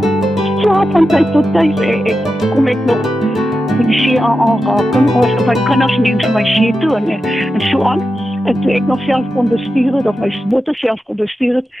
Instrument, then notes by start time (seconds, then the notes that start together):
nylon-string guitar
Already playing: G2 D3
0.03 G3 F#4 A4
0.21 D3 A4 C5
0.37 G4 B4
0.56 G3
0.74 D3
0.92 G3
1.10 G2 B4 E5
1.27 D3
1.44 G3
1.60 D3
1.77 B4 D5
1.93 G3
2.08 D3 C5 E5
2.25 G3 B4 D5
2.41 A2 A4 C5
2.56 D3
2.73 C4
2.88 D3 F#4 A4
3.04 G4 B4
3.21 A3
3.35 C4 F#4 A4
3.52 D3
3.68 A2 D4 F#4
3.84 A3
3.99 C4
4.16 D3
4.47 A3
4.62 C4
4.77 D3 F#4 A4
4.93 B2 D4 G4
5.07 G3 G4 B4
5.22 B3 F#4 A4
5.38 G3 A4 C5
5.55 G4 B4
5.72 B3
5.88 G3
6.06 B3
6.23 C3 C5 E5
6.40 G3
6.56 A3
6.74 G4
6.90 D3
7.06 F#3
7.23 C4 F#4 A4
7.40 F#3
7.60 G2 D4 G4
7.80 G3
7.99 B3
8.18 G3
8.55 D3
8.76 B3
8.94 G3
9.13 D3
9.31 G3
9.46 B3
9.65 G3
10.00 D3
10.17 B3
10.34 G3